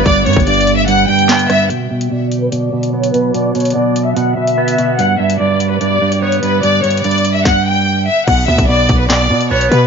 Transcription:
0.00 1.66 D3 medium
0.00 1.67 G3 medium
0.00 0.67 B3 medium
0.00 1.67 B3 medium
0.00 1.67 G4 medium
0.06 0.28 G1 loud
0.06 0.25 G2 loud
0.06 0.24 D5 loud
0.06 kick loud
0.06 closed hi-hat medium
0.26 0.46 G2 medium
0.26 0.36 G2 loud
0.26 0.45 C#5 medium
0.26 closed hi-hat medium
0.33 1.06 G1 loud
0.33 kick loud
0.33 closed hi-hat medium
0.40 closed hi-hat medium
0.47 0.87 G2 medium
0.47 0.76 D5 medium
0.47 closed hi-hat medium
0.54 closed hi-hat medium
0.61 closed hi-hat medium
0.67 closed hi-hat medium
0.78 0.87 E5 medium
0.88 1.07 G2 medium
0.88 1.07 F#5 medium
0.88 closed hi-hat medium
1.08 1.48 G2 medium
1.08 1.47 G5 medium
1.19 closed hi-hat medium
1.29 1.70 B3 medium
1.29 snare loud
1.29 clap loud
1.39 closed hi-hat medium
1.49 1.70 G2 medium
1.49 1.68 E5 medium
1.49 cross-stick loud
1.49 closed hi-hat medium
1.70 1.89 B2 medium
1.70 7.41 D3 medium
1.70 4.96 F#3 medium
1.70 7.41 B3 medium
1.70 4.96 F#4 medium
1.70 1.89 F#5 medium
1.70 closed hi-hat medium
1.90 2.10 B2 medium
1.90 2.09 E5 medium
2.01 closed hi-hat medium
2.11 2.51 B2 medium
2.11 2.40 D5 medium
2.32 closed hi-hat medium
2.42 2.51 B4 medium
2.52 2.72 B2 medium
2.52 2.91 D5 medium
2.52 closed hi-hat medium
2.73 3.13 B2 medium
2.83 closed hi-hat medium
2.93 3.96 B3 medium
2.93 3.12 C#5 medium
3.04 closed hi-hat medium
3.14 3.33 B2 medium
3.14 3.32 B4 medium
3.14 closed hi-hat medium
3.34 3.54 B2 medium
3.34 3.53 D5 medium
3.34 closed hi-hat medium
3.55 3.74 B2 medium
3.55 3.74 C#5 medium
3.55 closed hi-hat soft
3.60 closed hi-hat medium
3.65 closed hi-hat medium
3.70 closed hi-hat medium
3.76 4.15 B2 medium
3.76 4.05 D5 medium
3.96 closed hi-hat medium
4.06 4.16 E5 medium
4.16 4.36 B2 loud
4.16 4.35 F#5 medium
4.16 closed hi-hat medium
4.37 4.77 B2 medium
4.37 4.95 E5 medium
4.47 closed hi-hat medium
4.58 4.99 B3 medium
4.68 closed hi-hat medium
4.78 4.99 B2 medium
4.78 closed hi-hat medium
4.99 5.18 G2 medium
4.99 7.43 G3 medium
4.99 7.43 G4 medium
4.99 5.17 F#5 loud
4.99 closed hi-hat medium
5.19 5.39 G2 medium
5.19 5.38 E5 medium
5.30 closed hi-hat medium
5.40 5.80 G2 medium
5.40 5.69 D5 medium
5.60 closed hi-hat medium
5.71 5.80 B4 medium
5.81 6.00 G2 medium
5.81 6.20 D5 medium
5.81 closed hi-hat medium
6.02 6.41 G2 medium
6.12 closed hi-hat medium
6.22 7.25 B3 medium
6.22 6.41 C#5 medium
6.32 closed hi-hat medium
6.43 6.62 G2 medium
6.43 6.61 B4 medium
6.43 closed hi-hat medium
6.63 6.83 G2 loud
6.63 6.82 D5 loud
6.63 closed hi-hat medium
6.84 7.03 G2 medium
6.84 7.02 C#5 medium
6.84 closed hi-hat medium
6.91 closed hi-hat medium
6.97 closed hi-hat medium
7.04 8.07 G2 medium
7.04 7.33 D5 medium
7.04 closed hi-hat medium
7.11 closed hi-hat medium
7.18 closed hi-hat medium
7.25 closed hi-hat medium
7.35 7.45 E5 medium
7.45 7.64 F#5 medium
7.45 kick loud
7.45 snare medium
7.66 8.05 G5 medium
8.07 8.26 E5 medium
8.28 8.47 B1 loud
8.28 8.47 B2 medium
8.28 8.46 F#5 loud
8.28 kick loud
8.28 closed hi-hat medium
8.28 crash medium
8.48 8.58 D2 loud
8.48 8.68 B2 medium
8.48 8.67 E5 medium
8.58 8.88 B1 loud
8.58 kick loud
8.58 closed hi-hat medium
8.69 9.09 B2 medium
8.69 8.98 D5 medium
8.89 9.32 B1 loud
8.89 kick medium
8.89 closed hi-hat medium
8.99 9.09 B4 medium
9.10 9.29 B2 medium
9.10 9.48 D5 medium
9.10 snare loud
9.10 clap medium
9.10 closed hi-hat medium
9.30 9.70 B2 medium
9.30 9.52 B2 loud
9.41 closed hi-hat medium
9.51 9.70 B1 loud
9.51 9.87 B3 medium
9.51 9.69 C#5 medium
9.61 closed hi-hat medium
9.71 9.87 B2 medium
9.71 9.87 B2 loud
9.71 9.87 B4 medium
9.71 closed hi-hat medium

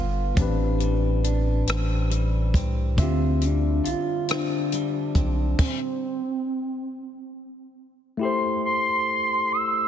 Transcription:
0.00 0.33 G1 medium
0.00 0.31 G3 medium
0.00 0.40 G3 medium
0.00 1.67 B3 medium
0.00 0.32 D4 medium
0.00 0.33 F4 medium
0.00 0.37 F4 medium
0.00 0.34 A4 medium
0.00 0.83 A4 medium
0.00 0.35 B4 medium
0.35 1.64 A1 loud
0.35 2.93 A2 medium
0.35 2.98 A2 medium
0.35 2.93 E3 medium
0.35 2.94 C4 medium
0.35 1.24 D4 medium
0.35 kick loud
0.35 closed hi-hat medium
0.39 2.95 D4 medium
0.39 2.96 G4 medium
0.39 2.96 B4 medium
0.80 2.10 G3 medium
0.80 closed hi-hat soft
1.24 2.99 D4 medium
1.24 closed hi-hat soft
1.67 2.56 A1 loud
1.67 2.55 C4 medium
1.67 cross-stick loud
1.67 closed hi-hat medium
2.10 3.41 G3 medium
2.10 closed hi-hat soft
2.54 3.00 C2 medium
2.54 4.29 C4 soft
2.54 kick medium
2.54 closed hi-hat soft
2.96 3.81 D2 medium
2.96 5.53 D3 medium
2.96 6.18 D3 medium
2.96 5.54 C4 medium
2.96 3.83 F4 medium
2.96 5.55 E5 medium
2.96 kick loud
2.96 closed hi-hat medium
3.01 3.45 C4 medium
3.01 5.56 F4 medium
3.01 5.57 G4 medium
3.42 4.72 G3 medium
3.42 3.89 D4 loud
3.42 closed hi-hat soft
3.84 3.95 B1 soft
3.84 5.67 F4 medium
3.84 4.32 F4 loud
3.84 closed hi-hat soft
4.29 5.15 C4 medium
4.29 5.62 D4 loud
4.29 cross-stick medium
4.29 closed hi-hat medium
4.72 6.18 G3 medium
4.72 closed hi-hat soft
5.15 5.55 B1 medium
5.15 6.18 C4 soft
5.15 kick medium
5.15 closed hi-hat soft
5.59 7.33 C4 medium
5.59 kick medium
5.59 crash medium
8.17 9.88 A3 medium
8.17 9.88 E4 medium
8.17 9.88 G4 medium
8.22 9.88 A4 medium
8.22 9.88 C5 medium
8.22 8.61 C6 medium
8.65 9.54 C6 loud
9.52 9.88 E6 loud

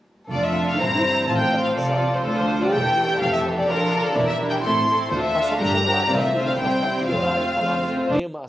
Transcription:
0.31 0.77 F1 soft
0.31 0.77 F2 soft
0.31 0.78 A3 soft
0.31 0.78 D4 soft
0.31 0.77 F4 soft
0.31 0.77 A4 soft
0.31 0.43 D5 medium
0.45 0.69 E5 soft
0.70 0.81 F5 soft
0.80 1.26 G1 soft
0.80 1.28 G2 soft
0.80 1.29 G3 soft
0.80 2.25 C4 soft
0.80 1.28 E4 soft
0.80 1.28 C5 soft
0.80 1.29 A#5 medium
1.28 1.74 A1 soft
1.28 1.76 A2 soft
1.28 2.74 F3 soft
1.28 1.76 F4 soft
1.28 1.77 C5 soft
1.28 1.40 A5 medium
1.38 1.63 G5 medium
1.64 1.69 F5 medium
1.76 2.25 C3 soft
1.76 2.24 F4 soft
1.76 2.24 A4 soft
1.76 2.12 D5 medium
2.14 2.26 C5 soft
2.25 2.72 D2 soft
2.25 2.70 D2 soft
2.25 2.73 D4 soft
2.25 2.73 F4 soft
2.25 2.37 A4 medium
2.25 2.73 A4 soft
2.36 2.61 C5 medium
2.62 2.74 D5 soft
2.73 3.18 E1 soft
2.73 3.21 E2 soft
2.73 3.69 E3 soft
2.73 3.67 A3 soft
2.73 2.98 G4 soft
2.73 3.68 A4 soft
2.73 3.21 G5 medium
2.99 3.69 G4 soft
3.20 3.66 F1 soft
3.20 3.68 F2 medium
3.20 3.33 F5 medium
3.33 3.41 E5 medium
3.58 3.69 D5 medium
3.68 4.17 D3 soft
3.68 4.16 F3 medium
3.68 4.16 D4 soft
3.68 4.17 F4 soft
3.68 4.17 A4 soft
3.68 4.05 A#4 medium
4.04 4.17 A4 medium
4.15 4.57 E1 medium
4.15 4.57 E2 medium
4.15 4.40 G3 soft
4.15 4.40 D4 soft
4.15 4.40 E4 soft
4.15 4.40 A#4 medium
4.15 4.28 D5 medium
4.27 4.35 E5 medium
4.41 4.65 G3 soft
4.41 4.64 D4 soft
4.41 4.64 E4 soft
4.41 4.65 A#4 soft
4.50 4.56 G5 medium
4.62 5.05 A1 medium
4.62 5.05 A2 medium
4.62 4.88 A3 soft
4.62 4.88 C4 soft
4.62 4.88 E4 soft
4.62 4.88 A4 soft
4.62 5.10 C6 medium
4.89 5.11 A3 medium
4.89 5.13 C4 soft
4.89 5.12 E4 soft
4.89 5.12 A4 soft
5.11 5.53 D2 medium
5.11 5.36 A3 soft
5.11 5.36 D4 soft
5.11 5.36 F4 soft
5.11 5.36 A4 soft
5.11 5.24 C5 medium
5.22 5.47 E5 medium
5.37 5.60 A3 soft
5.37 5.59 D4 soft
5.37 5.61 F4 soft
5.37 5.61 A4 soft
5.48 5.61 F5 medium
5.59 6.01 G1 medium
5.59 6.01 G2 medium
5.59 5.84 G3 soft
5.59 5.84 D4 soft
5.59 5.85 G4 soft
5.59 5.85 A#4 soft
5.59 6.08 A#5 medium
5.85 6.09 G3 soft
5.85 6.09 D4 soft
5.85 6.10 G4 soft
5.85 6.10 A#4 soft
6.08 6.51 C2 medium
6.08 6.51 C3 medium
6.08 6.33 A3 soft
6.08 6.33 C4 soft
6.08 6.33 F4 soft
6.08 6.34 C5 soft
6.08 6.21 D5 medium
6.21 6.46 E5 medium
6.34 6.59 A3 soft
6.34 6.57 C4 soft
6.34 6.59 F4 soft
6.34 6.58 C5 soft
6.46 6.51 F5 medium
6.57 7.01 C2 soft
6.57 7.01 C3 medium
6.57 6.84 G3 soft
6.57 6.83 C4 soft
6.57 6.83 E4 soft
6.57 6.83 C5 soft
6.57 7.07 G5 medium
6.84 7.09 G3 soft
6.84 7.09 C4 soft
6.84 7.09 E4 soft
6.84 7.07 C5 soft
7.08 7.51 F1 soft
7.08 7.52 F2 soft
7.08 7.34 A3 soft
7.08 7.34 C4 soft
7.08 7.33 F4 soft
7.08 7.33 C5 soft
7.08 7.83 F5 soft
7.34 7.58 A3 soft
7.34 7.58 C4 soft
7.34 7.58 F4 soft
7.34 7.58 C5 soft
7.59 8.02 F2 soft
7.59 7.84 A3 soft
7.59 7.84 C4 soft
7.59 7.84 F4 soft
7.59 7.84 C5 soft
7.85 8.08 A3 soft
7.85 8.10 C4 soft
7.85 8.10 F4 soft
7.85 8.10 C5 soft
8.08 8.20 F1 soft
8.08 8.20 F3 soft
8.08 8.20 A3 soft
8.08 8.20 D4 medium
8.08 8.20 C5 soft

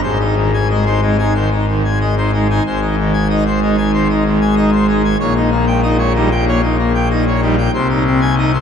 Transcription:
0.03 2.60 G#1 medium
0.03 2.60 G#2 medium
0.03 0.18 C5 medium
0.20 0.35 D#4 medium
0.36 0.51 D#3 medium
0.54 0.68 G#5 medium
0.70 0.84 G#3 soft
0.70 0.84 D#5 medium
0.86 1.00 D#4 medium
0.86 1.00 C5 medium
1.02 1.16 G#3 medium
1.02 1.17 D#4 medium
1.19 1.33 D#4 medium
1.19 1.33 G#5 medium
1.35 1.49 D#3 medium
1.35 1.49 C5 medium
1.51 1.66 D#4 medium
1.68 1.82 D#3 medium
1.85 1.99 G#5 medium
2.01 2.15 G#3 medium
2.01 2.15 D#5 medium
2.17 2.31 D#4 medium
2.17 2.31 C5 medium
2.33 2.47 G#3 medium
2.33 2.47 D#4 medium
2.50 2.63 D#4 medium
2.50 2.63 G#5 medium
2.65 5.16 G#1 medium
2.65 5.16 G#2 medium
2.65 2.80 C5 medium
2.81 2.95 D#4 medium
2.98 3.12 D#3 medium
3.13 3.27 G#5 loud
3.29 3.43 D#4 medium
3.29 3.44 D#5 medium
3.46 3.60 C5 medium
3.62 3.76 G#3 medium
3.62 3.76 D#4 medium
3.77 3.91 G#5 medium
3.94 4.07 D#3 medium
3.94 4.07 C5 medium
4.10 4.23 D#4 medium
4.25 4.39 D#3 medium
4.41 4.55 G#5 medium
4.56 4.70 D#4 medium
4.56 4.70 D#5 medium
4.73 4.86 C5 medium
4.88 5.02 G#3 medium
4.88 5.02 D#4 medium
5.04 5.17 G#5 medium
5.19 7.69 A#1 medium
5.19 7.69 A#2 medium
5.19 5.34 C#5 medium
5.36 5.50 D#4 medium
5.51 5.65 A#3 medium
5.67 5.81 G5 medium
5.83 5.97 D#4 medium
5.83 5.97 D#5 medium
5.98 6.13 C#5 medium
6.15 6.29 G3 medium
6.15 6.29 D#4 medium
6.31 6.45 G5 medium
6.48 6.61 A#3 medium
6.48 6.61 C#5 medium
6.63 6.77 D#4 medium
6.79 6.92 A#3 medium
6.95 7.08 G5 medium
7.11 7.24 D#4 medium
7.11 7.24 D#5 medium
7.27 7.41 C#5 medium
7.42 7.56 G3 medium
7.42 7.55 D#4 medium
7.58 7.71 G5 medium
7.74 8.61 C2 medium
7.74 8.61 C3 medium
7.74 7.87 C5 medium
7.90 8.03 D#4 medium
8.07 8.20 C4 medium
8.21 8.35 G#5 loud
8.38 8.51 D#4 medium
8.38 8.51 D#5 medium
8.54 8.61 C5 medium

